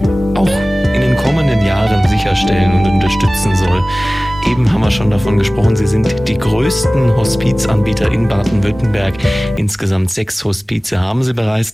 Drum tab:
HH |x-x-x-x-x-x-|x-x-x-x-x-x-|x-x-x-x-x-x-|x-x-x-x-x-x-|
SD |------o-----|----------oo|------o-----|------o-----|
BD |o---o-----o-|----o-------|o---o-----o-|----o-----o-|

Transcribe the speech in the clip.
auch in den kommenden Jahren sicherstellen und unterstützen soll. Eben haben wir schon davon gesprochen, Sie sind die größten Hospizanbieter in Baden-Württemberg. Insgesamt sechs Hospize haben Sie bereits.